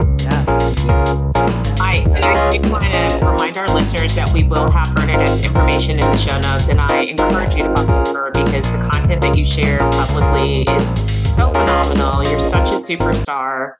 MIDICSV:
0, 0, Header, 1, 6, 480
1, 0, Start_track
1, 0, Key_signature, -5, "minor"
1, 0, Tempo, 582524
1, 734, Time_signature, 4, 2, 24, 8
1, 10919, End_track
2, 0, Start_track
2, 0, Title_t, "Tine electric piano"
2, 0, Program_c, 0, 4
2, 392, Note_on_c, 0, 65, 76
2, 392, Note_on_c, 0, 68, 77
2, 392, Note_on_c, 0, 70, 90
2, 393, Note_on_c, 0, 61, 84
2, 547, Note_off_c, 0, 65, 0
2, 547, Note_off_c, 0, 68, 0
2, 547, Note_off_c, 0, 70, 0
2, 548, Note_off_c, 0, 61, 0
2, 732, Note_on_c, 0, 61, 98
2, 732, Note_on_c, 0, 68, 89
2, 732, Note_on_c, 0, 70, 109
2, 733, Note_on_c, 0, 65, 91
2, 911, Note_off_c, 0, 68, 0
2, 911, Note_off_c, 0, 70, 0
2, 912, Note_off_c, 0, 61, 0
2, 912, Note_off_c, 0, 65, 0
2, 1113, Note_on_c, 0, 61, 95
2, 1113, Note_on_c, 0, 65, 83
2, 1113, Note_on_c, 0, 68, 82
2, 1113, Note_on_c, 0, 70, 100
2, 1200, Note_off_c, 0, 61, 0
2, 1200, Note_off_c, 0, 65, 0
2, 1200, Note_off_c, 0, 68, 0
2, 1200, Note_off_c, 0, 70, 0
2, 1832, Note_on_c, 0, 65, 92
2, 1833, Note_on_c, 0, 61, 101
2, 1833, Note_on_c, 0, 68, 91
2, 1833, Note_on_c, 0, 70, 111
2, 1919, Note_off_c, 0, 61, 0
2, 1919, Note_off_c, 0, 65, 0
2, 1919, Note_off_c, 0, 68, 0
2, 1919, Note_off_c, 0, 70, 0
2, 1932, Note_on_c, 0, 61, 98
2, 1932, Note_on_c, 0, 65, 89
2, 1932, Note_on_c, 0, 68, 90
2, 1932, Note_on_c, 0, 75, 107
2, 2054, Note_off_c, 0, 61, 0
2, 2054, Note_off_c, 0, 65, 0
2, 2054, Note_off_c, 0, 68, 0
2, 2054, Note_off_c, 0, 75, 0
2, 2414, Note_on_c, 0, 61, 87
2, 2414, Note_on_c, 0, 75, 94
2, 2415, Note_on_c, 0, 65, 76
2, 2415, Note_on_c, 0, 68, 77
2, 2592, Note_off_c, 0, 61, 0
2, 2592, Note_off_c, 0, 75, 0
2, 2593, Note_off_c, 0, 65, 0
2, 2593, Note_off_c, 0, 68, 0
2, 2652, Note_on_c, 0, 70, 93
2, 2653, Note_on_c, 0, 63, 82
2, 2653, Note_on_c, 0, 65, 79
2, 2654, Note_on_c, 0, 60, 87
2, 2832, Note_off_c, 0, 60, 0
2, 2832, Note_off_c, 0, 63, 0
2, 2832, Note_off_c, 0, 65, 0
2, 2832, Note_off_c, 0, 70, 0
2, 3033, Note_on_c, 0, 60, 75
2, 3033, Note_on_c, 0, 63, 70
2, 3033, Note_on_c, 0, 65, 70
2, 3033, Note_on_c, 0, 70, 85
2, 3120, Note_off_c, 0, 63, 0
2, 3120, Note_off_c, 0, 70, 0
2, 3121, Note_off_c, 0, 60, 0
2, 3121, Note_off_c, 0, 65, 0
2, 3754, Note_on_c, 0, 60, 79
2, 3754, Note_on_c, 0, 63, 73
2, 3754, Note_on_c, 0, 65, 72
2, 3755, Note_on_c, 0, 70, 86
2, 3841, Note_off_c, 0, 60, 0
2, 3841, Note_off_c, 0, 63, 0
2, 3841, Note_off_c, 0, 65, 0
2, 3841, Note_off_c, 0, 70, 0
2, 4233, Note_on_c, 0, 63, 78
2, 4234, Note_on_c, 0, 60, 86
2, 4234, Note_on_c, 0, 65, 78
2, 4234, Note_on_c, 0, 70, 93
2, 4388, Note_off_c, 0, 60, 0
2, 4388, Note_off_c, 0, 63, 0
2, 4388, Note_off_c, 0, 65, 0
2, 4388, Note_off_c, 0, 70, 0
2, 4574, Note_on_c, 0, 63, 88
2, 4575, Note_on_c, 0, 60, 99
2, 4575, Note_on_c, 0, 65, 89
2, 4575, Note_on_c, 0, 70, 107
2, 4753, Note_off_c, 0, 60, 0
2, 4753, Note_off_c, 0, 63, 0
2, 4753, Note_off_c, 0, 65, 0
2, 4753, Note_off_c, 0, 70, 0
2, 4955, Note_on_c, 0, 63, 84
2, 4956, Note_on_c, 0, 60, 92
2, 4956, Note_on_c, 0, 65, 85
2, 4956, Note_on_c, 0, 70, 102
2, 5041, Note_off_c, 0, 63, 0
2, 5042, Note_off_c, 0, 60, 0
2, 5042, Note_off_c, 0, 65, 0
2, 5042, Note_off_c, 0, 70, 0
2, 5678, Note_on_c, 0, 60, 98
2, 5678, Note_on_c, 0, 65, 90
2, 5679, Note_on_c, 0, 63, 90
2, 5679, Note_on_c, 0, 70, 109
2, 5762, Note_off_c, 0, 60, 0
2, 5762, Note_off_c, 0, 63, 0
2, 5762, Note_off_c, 0, 65, 0
2, 5762, Note_off_c, 0, 70, 0
2, 5920, Note_on_c, 0, 60, 95
2, 5921, Note_on_c, 0, 63, 86
2, 5921, Note_on_c, 0, 65, 88
2, 5921, Note_on_c, 0, 70, 107
2, 6004, Note_off_c, 0, 60, 0
2, 6004, Note_off_c, 0, 63, 0
2, 6004, Note_off_c, 0, 65, 0
2, 6004, Note_off_c, 0, 70, 0
2, 6259, Note_on_c, 0, 60, 75
2, 6259, Note_on_c, 0, 63, 70
2, 6259, Note_on_c, 0, 65, 71
2, 6259, Note_on_c, 0, 70, 83
2, 6435, Note_off_c, 0, 60, 0
2, 6435, Note_off_c, 0, 63, 0
2, 6435, Note_off_c, 0, 65, 0
2, 6435, Note_off_c, 0, 70, 0
2, 6498, Note_on_c, 0, 61, 85
2, 6499, Note_on_c, 0, 65, 80
2, 6499, Note_on_c, 0, 68, 78
2, 6499, Note_on_c, 0, 70, 93
2, 6674, Note_off_c, 0, 61, 0
2, 6675, Note_off_c, 0, 65, 0
2, 6675, Note_off_c, 0, 68, 0
2, 6675, Note_off_c, 0, 70, 0
2, 6878, Note_on_c, 0, 61, 73
2, 6878, Note_on_c, 0, 70, 83
2, 6879, Note_on_c, 0, 65, 70
2, 6879, Note_on_c, 0, 68, 70
2, 6963, Note_off_c, 0, 61, 0
2, 6963, Note_off_c, 0, 65, 0
2, 6963, Note_off_c, 0, 68, 0
2, 6963, Note_off_c, 0, 70, 0
2, 7596, Note_on_c, 0, 61, 80
2, 7596, Note_on_c, 0, 65, 72
2, 7596, Note_on_c, 0, 70, 85
2, 7597, Note_on_c, 0, 68, 72
2, 7682, Note_off_c, 0, 61, 0
2, 7682, Note_off_c, 0, 65, 0
2, 7682, Note_off_c, 0, 68, 0
2, 7682, Note_off_c, 0, 70, 0
2, 8076, Note_on_c, 0, 61, 82
2, 8076, Note_on_c, 0, 65, 77
2, 8076, Note_on_c, 0, 68, 79
2, 8077, Note_on_c, 0, 70, 93
2, 8229, Note_off_c, 0, 61, 0
2, 8229, Note_off_c, 0, 65, 0
2, 8229, Note_off_c, 0, 68, 0
2, 8230, Note_off_c, 0, 70, 0
2, 8414, Note_on_c, 0, 65, 90
2, 8415, Note_on_c, 0, 61, 94
2, 8415, Note_on_c, 0, 68, 90
2, 8415, Note_on_c, 0, 70, 106
2, 8592, Note_off_c, 0, 65, 0
2, 8593, Note_off_c, 0, 61, 0
2, 8593, Note_off_c, 0, 68, 0
2, 8593, Note_off_c, 0, 70, 0
2, 8794, Note_on_c, 0, 61, 92
2, 8794, Note_on_c, 0, 65, 84
2, 8794, Note_on_c, 0, 70, 100
2, 8795, Note_on_c, 0, 68, 85
2, 8881, Note_off_c, 0, 61, 0
2, 8881, Note_off_c, 0, 65, 0
2, 8881, Note_off_c, 0, 68, 0
2, 8881, Note_off_c, 0, 70, 0
2, 9514, Note_on_c, 0, 61, 102
2, 9514, Note_on_c, 0, 65, 91
2, 9514, Note_on_c, 0, 68, 94
2, 9515, Note_on_c, 0, 70, 109
2, 9599, Note_off_c, 0, 61, 0
2, 9599, Note_off_c, 0, 65, 0
2, 9600, Note_off_c, 0, 68, 0
2, 9600, Note_off_c, 0, 70, 0
2, 9616, Note_on_c, 0, 65, 89
2, 9616, Note_on_c, 0, 68, 88
2, 9616, Note_on_c, 0, 75, 110
2, 9617, Note_on_c, 0, 61, 98
2, 9736, Note_off_c, 0, 61, 0
2, 9736, Note_off_c, 0, 65, 0
2, 9736, Note_off_c, 0, 68, 0
2, 9736, Note_off_c, 0, 75, 0
2, 10095, Note_on_c, 0, 68, 77
2, 10095, Note_on_c, 0, 75, 93
2, 10096, Note_on_c, 0, 61, 85
2, 10096, Note_on_c, 0, 65, 79
2, 10273, Note_off_c, 0, 61, 0
2, 10273, Note_off_c, 0, 65, 0
2, 10273, Note_off_c, 0, 68, 0
2, 10273, Note_off_c, 0, 75, 0
2, 10335, Note_on_c, 0, 60, 86
2, 10335, Note_on_c, 0, 63, 77
2, 10335, Note_on_c, 0, 70, 93
2, 10336, Note_on_c, 0, 65, 78
2, 10513, Note_off_c, 0, 60, 0
2, 10513, Note_off_c, 0, 63, 0
2, 10513, Note_off_c, 0, 65, 0
2, 10513, Note_off_c, 0, 70, 0
2, 10714, Note_on_c, 0, 60, 75
2, 10714, Note_on_c, 0, 63, 70
2, 10714, Note_on_c, 0, 65, 71
2, 10714, Note_on_c, 0, 70, 84
2, 10801, Note_off_c, 0, 60, 0
2, 10801, Note_off_c, 0, 63, 0
2, 10801, Note_off_c, 0, 65, 0
2, 10801, Note_off_c, 0, 70, 0
2, 10919, End_track
3, 0, Start_track
3, 0, Title_t, "Fingered electric bass"
3, 0, Program_c, 1, 33
3, 0, Note_on_c, 1, 37, 98
3, 371, Note_off_c, 1, 37, 0
3, 395, Note_on_c, 1, 34, 97
3, 612, Note_off_c, 1, 34, 0
3, 631, Note_on_c, 1, 37, 96
3, 1090, Note_off_c, 1, 37, 0
3, 1114, Note_on_c, 1, 34, 94
3, 1332, Note_off_c, 1, 34, 0
3, 1354, Note_on_c, 1, 32, 94
3, 1678, Note_off_c, 1, 32, 0
3, 2312, Note_on_c, 1, 34, 98
3, 2531, Note_off_c, 1, 34, 0
3, 3031, Note_on_c, 1, 32, 95
3, 3250, Note_off_c, 1, 32, 0
3, 3274, Note_on_c, 1, 32, 99
3, 3492, Note_off_c, 1, 32, 0
3, 3515, Note_on_c, 1, 36, 98
3, 4212, Note_off_c, 1, 36, 0
3, 4233, Note_on_c, 1, 32, 98
3, 4451, Note_off_c, 1, 32, 0
3, 4474, Note_on_c, 1, 36, 102
3, 4932, Note_off_c, 1, 36, 0
3, 4952, Note_on_c, 1, 32, 93
3, 5171, Note_off_c, 1, 32, 0
3, 5194, Note_on_c, 1, 29, 98
3, 5519, Note_off_c, 1, 29, 0
3, 5535, Note_on_c, 1, 32, 96
3, 5652, Note_off_c, 1, 32, 0
3, 6393, Note_on_c, 1, 32, 100
3, 6478, Note_off_c, 1, 32, 0
3, 6873, Note_on_c, 1, 34, 94
3, 7091, Note_off_c, 1, 34, 0
3, 7114, Note_on_c, 1, 34, 100
3, 7332, Note_off_c, 1, 34, 0
3, 7354, Note_on_c, 1, 37, 94
3, 8052, Note_off_c, 1, 37, 0
3, 8074, Note_on_c, 1, 34, 98
3, 8292, Note_off_c, 1, 34, 0
3, 8311, Note_on_c, 1, 37, 99
3, 8770, Note_off_c, 1, 37, 0
3, 8793, Note_on_c, 1, 34, 95
3, 9011, Note_off_c, 1, 34, 0
3, 9032, Note_on_c, 1, 32, 98
3, 9358, Note_off_c, 1, 32, 0
3, 9993, Note_on_c, 1, 34, 98
3, 10211, Note_off_c, 1, 34, 0
3, 10709, Note_on_c, 1, 32, 94
3, 10919, Note_off_c, 1, 32, 0
3, 10919, End_track
4, 0, Start_track
4, 0, Title_t, "Wobble bass"
4, 0, Program_c, 2, 39
4, 1693, Note_on_c, 2, 39, 95
4, 1918, Note_off_c, 2, 39, 0
4, 1935, Note_on_c, 2, 37, 98
4, 2292, Note_off_c, 2, 37, 0
4, 2552, Note_on_c, 2, 34, 100
4, 2638, Note_off_c, 2, 34, 0
4, 2652, Note_on_c, 2, 32, 104
4, 2771, Note_off_c, 2, 32, 0
4, 5914, Note_on_c, 2, 32, 100
4, 6372, Note_off_c, 2, 32, 0
4, 6496, Note_on_c, 2, 34, 103
4, 6612, Note_off_c, 2, 34, 0
4, 9372, Note_on_c, 2, 39, 95
4, 9597, Note_off_c, 2, 39, 0
4, 9612, Note_on_c, 2, 37, 96
4, 9971, Note_off_c, 2, 37, 0
4, 10234, Note_on_c, 2, 34, 101
4, 10319, Note_off_c, 2, 34, 0
4, 10334, Note_on_c, 2, 32, 103
4, 10452, Note_off_c, 2, 32, 0
4, 10919, End_track
5, 0, Start_track
5, 0, Title_t, "Impact"
5, 0, Program_c, 3, 103
5, 0, Note_on_c, 3, 60, 76
5, 735, Note_off_c, 3, 60, 0
5, 10919, End_track
6, 0, Start_track
6, 0, Title_t, "Drums"
6, 13, Note_on_c, 9, 36, 109
6, 95, Note_off_c, 9, 36, 0
6, 157, Note_on_c, 9, 42, 72
6, 239, Note_off_c, 9, 42, 0
6, 256, Note_on_c, 9, 38, 120
6, 338, Note_off_c, 9, 38, 0
6, 496, Note_on_c, 9, 46, 65
6, 578, Note_off_c, 9, 46, 0
6, 635, Note_on_c, 9, 42, 69
6, 718, Note_off_c, 9, 42, 0
6, 733, Note_on_c, 9, 36, 123
6, 816, Note_off_c, 9, 36, 0
6, 875, Note_on_c, 9, 42, 59
6, 957, Note_off_c, 9, 42, 0
6, 1113, Note_on_c, 9, 42, 70
6, 1196, Note_off_c, 9, 42, 0
6, 1214, Note_on_c, 9, 38, 123
6, 1297, Note_off_c, 9, 38, 0
6, 1355, Note_on_c, 9, 37, 38
6, 1355, Note_on_c, 9, 42, 56
6, 1438, Note_off_c, 9, 37, 0
6, 1438, Note_off_c, 9, 42, 0
6, 1455, Note_on_c, 9, 46, 63
6, 1537, Note_off_c, 9, 46, 0
6, 1592, Note_on_c, 9, 42, 66
6, 1593, Note_on_c, 9, 36, 64
6, 1675, Note_off_c, 9, 36, 0
6, 1675, Note_off_c, 9, 42, 0
6, 1693, Note_on_c, 9, 36, 110
6, 1776, Note_off_c, 9, 36, 0
6, 1832, Note_on_c, 9, 42, 38
6, 1914, Note_off_c, 9, 42, 0
6, 1930, Note_on_c, 9, 38, 64
6, 2013, Note_off_c, 9, 38, 0
6, 2072, Note_on_c, 9, 37, 40
6, 2072, Note_on_c, 9, 42, 69
6, 2155, Note_off_c, 9, 37, 0
6, 2155, Note_off_c, 9, 42, 0
6, 2171, Note_on_c, 9, 38, 121
6, 2254, Note_off_c, 9, 38, 0
6, 2312, Note_on_c, 9, 36, 66
6, 2395, Note_off_c, 9, 36, 0
6, 2413, Note_on_c, 9, 46, 62
6, 2495, Note_off_c, 9, 46, 0
6, 2551, Note_on_c, 9, 42, 68
6, 2633, Note_off_c, 9, 42, 0
6, 2653, Note_on_c, 9, 36, 127
6, 2735, Note_off_c, 9, 36, 0
6, 2790, Note_on_c, 9, 42, 55
6, 2872, Note_off_c, 9, 42, 0
6, 3031, Note_on_c, 9, 42, 71
6, 3114, Note_off_c, 9, 42, 0
6, 3131, Note_on_c, 9, 38, 122
6, 3214, Note_off_c, 9, 38, 0
6, 3273, Note_on_c, 9, 42, 54
6, 3355, Note_off_c, 9, 42, 0
6, 3373, Note_on_c, 9, 46, 61
6, 3456, Note_off_c, 9, 46, 0
6, 3513, Note_on_c, 9, 36, 65
6, 3514, Note_on_c, 9, 42, 67
6, 3596, Note_off_c, 9, 36, 0
6, 3597, Note_off_c, 9, 42, 0
6, 3614, Note_on_c, 9, 36, 114
6, 3696, Note_off_c, 9, 36, 0
6, 3756, Note_on_c, 9, 42, 37
6, 3838, Note_off_c, 9, 42, 0
6, 3854, Note_on_c, 9, 36, 115
6, 3936, Note_off_c, 9, 36, 0
6, 3994, Note_on_c, 9, 42, 71
6, 4076, Note_off_c, 9, 42, 0
6, 4095, Note_on_c, 9, 38, 120
6, 4177, Note_off_c, 9, 38, 0
6, 4336, Note_on_c, 9, 46, 61
6, 4419, Note_off_c, 9, 46, 0
6, 4477, Note_on_c, 9, 42, 66
6, 4559, Note_off_c, 9, 42, 0
6, 4574, Note_on_c, 9, 36, 122
6, 4657, Note_off_c, 9, 36, 0
6, 4716, Note_on_c, 9, 42, 56
6, 4798, Note_off_c, 9, 42, 0
6, 4955, Note_on_c, 9, 42, 67
6, 5038, Note_off_c, 9, 42, 0
6, 5055, Note_on_c, 9, 38, 119
6, 5138, Note_off_c, 9, 38, 0
6, 5195, Note_on_c, 9, 37, 34
6, 5195, Note_on_c, 9, 42, 53
6, 5277, Note_off_c, 9, 37, 0
6, 5277, Note_off_c, 9, 42, 0
6, 5293, Note_on_c, 9, 46, 62
6, 5375, Note_off_c, 9, 46, 0
6, 5431, Note_on_c, 9, 42, 65
6, 5434, Note_on_c, 9, 36, 64
6, 5514, Note_off_c, 9, 42, 0
6, 5517, Note_off_c, 9, 36, 0
6, 5534, Note_on_c, 9, 36, 108
6, 5617, Note_off_c, 9, 36, 0
6, 5674, Note_on_c, 9, 42, 37
6, 5756, Note_off_c, 9, 42, 0
6, 5914, Note_on_c, 9, 37, 38
6, 5914, Note_on_c, 9, 42, 68
6, 5996, Note_off_c, 9, 37, 0
6, 5996, Note_off_c, 9, 42, 0
6, 6014, Note_on_c, 9, 38, 123
6, 6096, Note_off_c, 9, 38, 0
6, 6154, Note_on_c, 9, 36, 66
6, 6236, Note_off_c, 9, 36, 0
6, 6397, Note_on_c, 9, 42, 65
6, 6480, Note_off_c, 9, 42, 0
6, 6494, Note_on_c, 9, 36, 122
6, 6577, Note_off_c, 9, 36, 0
6, 6636, Note_on_c, 9, 42, 52
6, 6719, Note_off_c, 9, 42, 0
6, 6877, Note_on_c, 9, 42, 64
6, 6959, Note_off_c, 9, 42, 0
6, 6974, Note_on_c, 9, 38, 119
6, 7057, Note_off_c, 9, 38, 0
6, 7117, Note_on_c, 9, 42, 50
6, 7199, Note_off_c, 9, 42, 0
6, 7353, Note_on_c, 9, 36, 64
6, 7358, Note_on_c, 9, 42, 65
6, 7436, Note_off_c, 9, 36, 0
6, 7440, Note_off_c, 9, 42, 0
6, 7454, Note_on_c, 9, 36, 110
6, 7536, Note_off_c, 9, 36, 0
6, 7597, Note_on_c, 9, 42, 35
6, 7680, Note_off_c, 9, 42, 0
6, 7693, Note_on_c, 9, 36, 112
6, 7776, Note_off_c, 9, 36, 0
6, 7835, Note_on_c, 9, 42, 66
6, 7918, Note_off_c, 9, 42, 0
6, 7935, Note_on_c, 9, 38, 118
6, 8017, Note_off_c, 9, 38, 0
6, 8174, Note_on_c, 9, 46, 66
6, 8257, Note_off_c, 9, 46, 0
6, 8412, Note_on_c, 9, 36, 113
6, 8495, Note_off_c, 9, 36, 0
6, 8553, Note_on_c, 9, 42, 51
6, 8635, Note_off_c, 9, 42, 0
6, 8791, Note_on_c, 9, 42, 65
6, 8873, Note_off_c, 9, 42, 0
6, 8892, Note_on_c, 9, 38, 112
6, 8974, Note_off_c, 9, 38, 0
6, 9033, Note_on_c, 9, 37, 36
6, 9033, Note_on_c, 9, 42, 53
6, 9115, Note_off_c, 9, 37, 0
6, 9115, Note_off_c, 9, 42, 0
6, 9131, Note_on_c, 9, 46, 66
6, 9214, Note_off_c, 9, 46, 0
6, 9269, Note_on_c, 9, 42, 62
6, 9272, Note_on_c, 9, 36, 61
6, 9351, Note_off_c, 9, 42, 0
6, 9355, Note_off_c, 9, 36, 0
6, 9373, Note_on_c, 9, 36, 104
6, 9455, Note_off_c, 9, 36, 0
6, 9511, Note_on_c, 9, 42, 36
6, 9594, Note_off_c, 9, 42, 0
6, 9611, Note_on_c, 9, 38, 61
6, 9693, Note_off_c, 9, 38, 0
6, 9751, Note_on_c, 9, 37, 39
6, 9751, Note_on_c, 9, 42, 65
6, 9833, Note_off_c, 9, 37, 0
6, 9833, Note_off_c, 9, 42, 0
6, 9850, Note_on_c, 9, 38, 112
6, 9933, Note_off_c, 9, 38, 0
6, 9993, Note_on_c, 9, 36, 59
6, 10076, Note_off_c, 9, 36, 0
6, 10093, Note_on_c, 9, 46, 67
6, 10175, Note_off_c, 9, 46, 0
6, 10334, Note_on_c, 9, 36, 113
6, 10417, Note_off_c, 9, 36, 0
6, 10476, Note_on_c, 9, 42, 53
6, 10558, Note_off_c, 9, 42, 0
6, 10714, Note_on_c, 9, 42, 64
6, 10796, Note_off_c, 9, 42, 0
6, 10813, Note_on_c, 9, 38, 109
6, 10896, Note_off_c, 9, 38, 0
6, 10919, End_track
0, 0, End_of_file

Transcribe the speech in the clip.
Yes. Thank you. Yes, I, and I do want to remind our listeners that we will have Bernadette's information in the show notes, and I encourage yes. you to follow her because the content that you share publicly is so phenomenal. You're such a superstar.